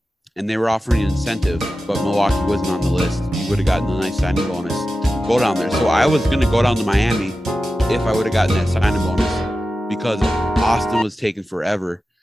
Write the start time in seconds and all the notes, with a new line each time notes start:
0.90 C#2 F3 C#4 D#4 C5, kick, closed hi-hat, muted conga
1.09 closed hi-hat
1.26 closed hi-hat
1.42 D#2, kick, closed hi-hat
1.60 cross-stick, closed hi-hat, high conga
1.78 closed hi-hat
1.94 F3 C#4 D#4 C5, closed hi-hat, low conga
2.13 closed hi-hat
2.29 D#2 F3 C#4 D#4 C5, kick, closed hi-hat, muted conga
2.48 closed hi-hat
2.63 closed hi-hat, muted conga
2.81 C2, closed hi-hat
2.98 A#1, cross-stick, closed hi-hat, high conga
3.32 open hi-hat, high conga
3.49 G#1, closed hi-hat, high conga
3.66 A#1 G#3 C#4 D#4 C5, kick, closed hi-hat
4.02 closed hi-hat
4.18 C#2, kick, closed hi-hat
4.36 cross-stick, closed hi-hat, high conga
4.54 closed hi-hat
4.69 G#3 C#4 D#4 C5, closed hi-hat, low conga
4.88 closed hi-hat
5.04 F5 G#5, kick, closed hi-hat, muted conga
5.23 cross-stick
5.38 C#5 F5, closed hi-hat, muted conga
5.55 A#4 C5 D#5, closed hi-hat
5.71 D#2 G3 D#4 E4 G4 C#5, cross-stick, closed hi-hat, high conga
5.90 G4 A#4
6.07 A#4 C#5, open hi-hat, high conga
6.24 E2 D#5, kick, closed hi-hat, high conga
6.41 G#1 F#3 C4 F4 A#4, kick, closed hi-hat, muted conga
6.76 closed hi-hat
6.92 A#1, kick, closed hi-hat
7.10 cross-stick, closed hi-hat, high conga
7.28 closed hi-hat
7.45 F#3 C4 F4 G#4, closed hi-hat, low conga
7.63 closed hi-hat
7.80 A#1 F#3 C4 F4 A#4, kick, closed hi-hat, muted conga
7.98 cross-stick
8.14 closed hi-hat, muted conga
8.32 F#1, closed hi-hat
8.48 F1, cross-stick, closed hi-hat, high conga
8.66 closed hi-hat
8.83 E1 G#3 D#4 F#4 A#4, kick, open hi-hat, high conga
9.00 closed hi-hat, high conga
9.18 E1 G#3 D#4 F#4 A#4, kick, snare, crash
10.21 E1 G#3 D#4 F#4 A#4, kick, snare
10.56 E1 G#3 D#4 F#4 A#4, kick, snare
10.95 A#5